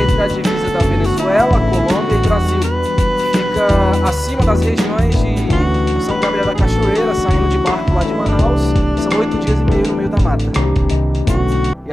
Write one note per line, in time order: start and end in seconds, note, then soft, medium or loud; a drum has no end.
0.00 0.19 B1 loud
0.00 0.64 D3 medium
0.00 0.65 A3 medium
0.00 0.65 B3 medium
0.00 0.65 C#4 medium
0.00 0.69 F#4 loud
0.00 0.42 B4 loud
0.09 kick medium
0.09 closed hi-hat medium
0.09 shaker soft
0.28 muted fingered electric bass stroke soft
0.28 closed hi-hat soft
0.28 shaker soft
0.44 1.07 A4 loud
0.44 finger snap medium
0.44 snare loud
0.44 closed hi-hat medium
0.44 shaker medium
0.65 muted fingered electric bass stroke soft
0.65 closed hi-hat soft
0.65 shaker medium
0.79 1.10 F#1 medium
0.79 1.42 D3 medium
0.79 1.43 A3 medium
0.79 1.43 B3 medium
0.79 1.43 C#4 medium
0.79 1.43 F#4 medium
0.79 kick medium
0.79 snare soft
0.79 closed hi-hat medium
0.79 shaker soft
1.04 1.18 F#4 medium
1.04 closed hi-hat soft
1.04 shaker soft
1.17 1.92 E4 medium
1.17 closed hi-hat medium
1.17 shaker medium
1.38 muted fingered electric bass stroke soft
1.38 closed hi-hat soft
1.38 shaker soft
1.51 1.81 A1 medium
1.51 2.24 D3 medium
1.51 2.25 A3 medium
1.51 2.24 B3 medium
1.51 2.26 C#4 medium
1.51 1.61 G#4 medium
1.51 kick medium
1.51 closed hi-hat medium
1.61 2.29 A4 medium
1.73 closed hi-hat medium
1.73 shaker soft
1.88 2.62 F#4 medium
1.88 finger snap medium
1.88 muted fingered electric bass stroke soft
1.88 snare medium
1.88 closed hi-hat medium
1.88 shaker medium
2.10 2.22 A1 medium
2.10 closed hi-hat soft
2.10 shaker soft
2.23 2.84 E2 medium
2.23 3.46 E3 medium
2.23 3.47 G3 medium
2.23 3.47 B3 medium
2.23 3.47 D4 medium
2.23 3.47 F#4 medium
2.23 kick loud
2.23 closed hi-hat medium
2.23 shaker soft
2.48 closed hi-hat soft
2.48 shaker soft
2.62 4.75 B4 loud
2.62 closed hi-hat medium
2.62 shaker medium
2.83 closed hi-hat soft
2.83 shaker soft
2.98 kick medium
2.98 closed hi-hat medium
2.98 shaker soft
3.18 closed hi-hat soft
3.18 shaker soft
3.33 finger snap medium
3.33 snare loud
3.33 closed hi-hat medium
3.33 shaker medium
3.54 muted fingered electric bass stroke soft
3.54 closed hi-hat soft
3.54 shaker medium
3.68 4.06 E2 medium
3.68 4.05 E3 medium
3.68 4.05 G3 medium
3.68 4.05 B3 medium
3.68 4.06 D4 medium
3.68 4.06 E4 medium
3.68 kick medium
3.68 closed hi-hat medium
3.68 shaker soft
3.93 closed hi-hat soft
3.93 shaker soft
4.06 4.35 D2 medium
4.06 closed hi-hat medium
4.06 shaker medium
4.28 closed hi-hat soft
4.28 shaker soft
4.40 4.70 E2 medium
4.40 5.03 E3 medium
4.40 5.04 A3 medium
4.40 5.04 B3 medium
4.40 5.04 D4 medium
4.40 4.50 E4 medium
4.40 kick medium
4.40 closed hi-hat medium
4.40 shaker soft
4.49 5.08 F#4 medium
4.62 closed hi-hat medium
4.62 shaker soft
4.77 finger snap medium
4.77 snare loud
4.77 closed hi-hat medium
4.77 shaker medium
4.98 5.11 E2 medium
4.98 kick medium
4.98 closed hi-hat soft
4.98 shaker soft
5.12 5.44 A1 medium
5.12 5.45 E3 medium
5.12 5.45 A3 medium
5.12 5.46 B3 medium
5.12 5.46 D4 medium
5.12 5.46 E4 medium
5.12 kick medium
5.12 closed hi-hat medium
5.37 snare soft
5.37 closed hi-hat soft
5.37 shaker soft
5.49 5.97 D2 loud
5.49 6.43 E3 medium
5.49 6.43 A3 medium
5.49 6.43 C#4 medium
5.49 6.44 D4 medium
5.49 6.44 F#4 medium
5.49 kick medium
5.49 closed hi-hat medium
5.53 6.13 F#4 medium
5.74 closed hi-hat soft
5.87 closed hi-hat medium
6.09 6.54 B4 loud
6.09 muted fingered electric bass stroke soft
6.09 closed hi-hat soft
6.22 cross-stick loud
6.22 closed hi-hat medium
6.43 muted fingered electric bass stroke soft
6.43 closed hi-hat soft
6.55 7.20 E3 medium
6.55 7.21 A3 medium
6.55 7.21 C#4 medium
6.55 6.63 G#4 medium
6.55 closed hi-hat medium
6.59 6.88 A1 medium
6.59 7.21 D4 medium
6.59 7.22 F#4 medium
6.59 6.99 A4 loud
6.59 kick medium
6.83 closed hi-hat soft
6.95 7.72 F#4 medium
6.95 closed hi-hat medium
7.17 muted fingered electric bass stroke soft
7.29 7.59 C#2 medium
7.29 7.94 E3 medium
7.29 7.94 A3 medium
7.29 kick medium
7.29 closed hi-hat medium
7.33 7.94 C#4 medium
7.33 7.94 D4 medium
7.33 7.95 E4 medium
7.51 closed hi-hat soft
7.66 muted fingered electric bass stroke soft
7.66 cross-stick loud
7.66 closed hi-hat medium
7.71 8.30 E4 medium
7.88 8.00 C#2 medium
7.88 kick medium
7.88 closed hi-hat soft
8.01 8.34 E3 medium
8.01 8.35 A3 medium
8.01 8.35 C#4 medium
8.01 closed hi-hat medium
8.05 8.35 D4 medium
8.05 8.35 A4 medium
8.26 8.37 G1 medium
8.26 10.44 D4 medium
8.26 closed hi-hat soft
8.39 8.98 C2 loud
8.39 8.86 E3 medium
8.39 8.86 A3 medium
8.39 8.86 C4 medium
8.39 8.87 D4 medium
8.39 8.87 G4 loud
8.39 kick loud
8.39 closed hi-hat medium
8.63 closed hi-hat soft
8.76 kick medium
8.76 closed hi-hat medium
8.96 9.54 E3 medium
8.96 9.54 A3 medium
8.96 9.54 C4 medium
8.96 9.55 D4 medium
8.96 9.55 E4 medium
8.96 closed hi-hat soft
9.11 cross-stick loud
9.11 closed hi-hat medium
9.32 muted fingered electric bass stroke soft
9.32 closed hi-hat soft
9.47 9.77 C2 medium
9.47 closed hi-hat medium
9.67 10.55 E3 medium
9.67 10.55 A3 medium
9.67 10.54 C4 medium
9.67 10.55 D4 medium
9.67 10.56 A4 medium
9.67 kick medium
9.72 closed hi-hat soft
9.85 closed hi-hat medium
10.06 muted fingered electric bass stroke soft
10.17 10.48 A1 medium
10.17 kick medium
10.17 closed hi-hat medium
10.39 closed hi-hat medium
10.54 10.74 C2 medium
10.54 11.18 D#3 medium
10.54 11.18 A#3 medium
10.54 11.18 C4 medium
10.54 11.19 D4 medium
10.54 10.64 F#4 medium
10.54 10.89 A#5 medium
10.54 cross-stick loud
10.54 closed hi-hat medium
10.63 11.22 G4 loud
10.76 10.89 C2 medium
10.76 kick medium
10.76 closed hi-hat soft
10.90 11.21 C2 medium
10.90 11.25 D#5 medium
10.90 closed hi-hat medium
11.15 closed hi-hat soft
11.27 11.73 B1 loud
11.27 11.73 D3 medium
11.27 11.73 A3 medium
11.27 11.73 B3 medium
11.27 11.73 C#4 medium
11.27 11.36 E4 medium
11.27 11.73 F#4 medium
11.27 kick medium
11.27 closed hi-hat medium
11.27 shaker medium
11.35 11.73 F#4 loud
11.48 closed hi-hat soft
11.48 shaker soft
11.64 closed hi-hat medium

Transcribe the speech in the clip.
entre a divisa da Venezuela, Colômbia e Brasil fica acima das regiões de São Gabriel da Cachoeira, saindo de barco lá de Manaus, são oito dias e meio no meio da mata. E